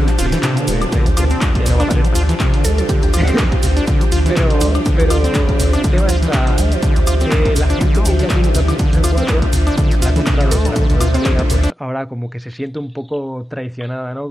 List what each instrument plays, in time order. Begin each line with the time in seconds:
Already playing: string machine D4 F4 G4, ambient pad C5 A5
0.07 acid bass A3, clap, closed hi-hat, maracas
0.19 sub bass D1, acid bass F4, snare, open hi-hat, ride, tambourine, maracas
0.32 acid bass E3, snare, closed hi-hat, tambourine, maracas
0.43 acid bass C3, snare, clap, closed hi-hat, ride, tambourine, maracas
0.57 acid bass D3, closed hi-hat, maracas
0.68 sub bass D1, acid bass A3, open hi-hat, ride, tambourine, maracas
0.82 acid bass F3, closed hi-hat, high woodblock, maracas
0.92 acid bass D3, string machine G4, kick, closed hi-hat, ride, tambourine, maracas
1.06 sub bass D2, acid bass A3, closed hi-hat, maracas
1.17 sub bass D2, acid bass F4, open hi-hat, ride, tambourine, high woodblock, maracas
1.30 acid bass C4, closed hi-hat, maracas
1.41 acid bass D2, kick, snare, clap, closed hi-hat, ride, tambourine, maracas
1.55 acid bass D3, kick, closed hi-hat
1.66 sub bass D2, acid bass C3, open hi-hat, ride, tambourine, maracas
1.80 acid bass D4, snare, closed hi-hat, high woodblock, maracas
1.91 acid bass D3, kick, closed hi-hat, ride, tambourine, maracas
2.04 acid bass A3, closed hi-hat, maracas
2.15 sub bass D2, acid bass F4, open hi-hat, ride, tambourine, maracas
2.23 ambient pad F5
2.29 acid bass E3, closed hi-hat, maracas
2.40 acid bass C3, kick, snare, clap, closed hi-hat, ride, tambourine, maracas
2.54 acid bass D3, snare, closed hi-hat
2.64 sub bass D2, acid bass A3, synth pluck A4, open hi-hat, ride, tambourine, maracas
2.78 acid bass F3, synth pluck A4, closed hi-hat, maracas
2.89 acid bass D3, synth pluck G4, kick, closed hi-hat, ride, tambourine, maracas
3.02 sub bass D2, acid bass A3, synth pluck G4, snare, closed hi-hat, maracas
3.13 sub bass D2, acid bass F4, open hi-hat, ride, tambourine, high woodblock, maracas
3.27 acid bass C4, closed hi-hat, maracas
3.38 acid bass D2, kick, snare, clap, closed hi-hat, ride, tambourine, maracas
3.52 acid bass D3, kick, closed hi-hat
3.63 sub bass D2, acid bass C3, open hi-hat, ride, tambourine, maracas
3.77 acid bass D4, closed hi-hat, maracas
3.84 acid bass D3, ambient pad E5, kick, closed hi-hat, ride, tambourine, maracas
4.01 acid bass A3, closed hi-hat, maracas
4.12 sub bass D2, acid bass F4, open hi-hat, ride, tambourine, maracas
4.26 acid bass E3, snare, closed hi-hat, maracas
4.36 acid bass C3, kick, snare, clap, closed hi-hat, ride, tambourine, maracas
4.50 acid bass D3, closed hi-hat
4.61 sub bass D2, acid bass A3, synth pluck D4, open hi-hat, ride, tambourine, maracas
4.75 acid bass F3, synth pluck D4, closed hi-hat, high woodblock, maracas
4.85 acid bass D3, kick, closed hi-hat, ride, tambourine, maracas
5.00 sub bass D2, acid bass A3, closed hi-hat, maracas
5.10 sub bass D2, acid bass F4, open hi-hat, ride, tambourine, high woodblock, maracas
5.24 acid bass C4, closed hi-hat, maracas
5.34 acid bass D2, kick, snare, clap, closed hi-hat, ride, tambourine, maracas
5.49 acid bass D3, kick, closed hi-hat
5.60 sub bass D2, acid bass C3, open hi-hat, ride, tambourine, maracas
5.73 acid bass D4, snare, closed hi-hat, high woodblock, maracas
5.84 acid bass D3, kick, closed hi-hat, ride, tambourine, maracas
5.98 acid bass A3, closed hi-hat, maracas
6.09 sub bass D2, acid bass F4, open hi-hat, ride, tambourine, maracas
6.22 acid bass E3, closed hi-hat, maracas
6.33 acid bass C3, kick, snare, clap, closed hi-hat, ride, tambourine, maracas
6.47 acid bass D3, snare, closed hi-hat
6.58 sub bass D2, acid bass A3, open hi-hat, ride, tambourine, maracas
6.72 acid bass F3, closed hi-hat, maracas
6.83 acid bass D3, kick, closed hi-hat, ride, tambourine, maracas
6.96 sub bass D2, acid bass A3, snare, closed hi-hat, maracas
7.07 sub bass D2, acid bass F4, open hi-hat, ride, tambourine, high woodblock, maracas
7.20 acid bass C4, closed hi-hat, maracas
7.31 acid bass D2, kick, snare, clap, closed hi-hat, ride, tambourine, maracas
7.45 acid bass D3, kick, closed hi-hat
7.56 sub bass D2, acid bass C3, open hi-hat, ride, tambourine, maracas
7.70 acid bass D4, closed hi-hat, maracas
7.81 acid bass D3, kick, closed hi-hat, ride, tambourine, maracas
7.95 acid bass A3, closed hi-hat, maracas
8.05 sub bass D2, acid bass D3, open hi-hat, ride, tambourine, maracas
8.19 acid bass D3, snare, closed hi-hat, maracas
8.30 acid bass D3, kick, snare, clap, closed hi-hat, ride, tambourine, maracas
8.44 acid bass D3, closed hi-hat, maracas
8.55 sub bass D2, acid bass C3, open hi-hat, ride, tambourine, maracas
8.68 acid bass D3, closed hi-hat, high woodblock, maracas
8.79 acid bass D3, string machine A4, kick, closed hi-hat, ride, tambourine, maracas
8.93 sub bass D2, acid bass D3, closed hi-hat, maracas
9.04 sub bass D2, acid bass F4, open hi-hat, ride, tambourine, high woodblock, maracas
9.17 acid bass C4, closed hi-hat, maracas
9.28 acid bass D2, kick, snare, clap, closed hi-hat, ride, tambourine, maracas
9.42 acid bass D3, kick, closed hi-hat
9.53 sub bass D2, acid bass C3, open hi-hat, ride, tambourine, maracas
9.67 acid bass D4, snare, closed hi-hat, high woodblock, maracas
9.78 acid bass D3, kick, closed hi-hat, ride, tambourine, maracas
9.91 acid bass A3, closed hi-hat, maracas
10.02 sub bass D2, acid bass F4, open hi-hat, ride, tambourine, maracas
10.16 acid bass E3, closed hi-hat, maracas
10.26 acid bass C3, kick, snare, clap, closed hi-hat, ride, tambourine, maracas
10.41 acid bass D3, snare, closed hi-hat
10.51 sub bass D2, acid bass A3, synth pluck A4, open hi-hat, ride, tambourine, maracas
10.65 acid bass F3, synth pluck A4, closed hi-hat, maracas
10.76 acid bass D3, kick, closed hi-hat, ride, tambourine, maracas
10.90 sub bass D2, acid bass D3, snare, closed hi-hat, maracas
11.01 sub bass D2, acid bass F4, open hi-hat, ride, tambourine, high woodblock, maracas
11.14 acid bass C4, synth pluck C5, closed hi-hat, maracas
11.25 acid bass D2, synth pluck C5, kick, snare, clap, closed hi-hat, ride, tambourine, maracas
11.39 acid bass D3, kick, closed hi-hat
11.50 sub bass D2, acid bass C3, open hi-hat, ride, tambourine, maracas
11.63 acid bass D4, closed hi-hat, maracas